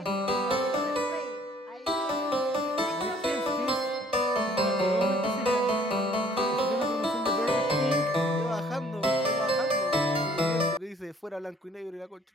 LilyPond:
<<
  \new Staff \with { instrumentName = "Harpsichord" } { \time 4/4 \key c \major \tempo 4 = 67 << { r16 g'16 a'8 b'4 g'4 a'8 b'8 | c''8 d''8 c''4 b'4 g'4 | g'16 b'16 c''16 d''4~ d''16 e''16 d''16 c''16 d''16 e''16 f''16 e''16 d''16 | } \\ { g16 b16 c'16 d'4~ d'16 e'16 d'16 c'16 d'16 e'16 fis'16 e'16 d'16 | c'8 b16 a16 g16 fis16 g16 a16 b16 a16 g16 a16 b16 c'16 d'16 e'16 | d'2 c'4 e'4 | } >> }
  \new Staff \with { instrumentName = "Harpsichord" } { \clef bass \time 4/4 \key c \major r1 | r1 | r16 c16 d8 e4 c4 d8 e8 | }
>>